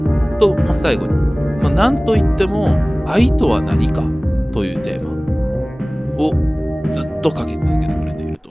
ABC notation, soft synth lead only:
X:1
M:4/4
L:1/16
Q:1/4=115
K:Eb
V:1 name="Soft synth lead"
d4 c4 B2 d2 d2 f2 | e12 z4 | c4 c2 B2 c4 c2 c2 | e8 f4 e3 z |]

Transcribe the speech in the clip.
と、まあ、最後に、まあ、なんといっても愛とは何かというテーマをずっと書き続けてくれていると。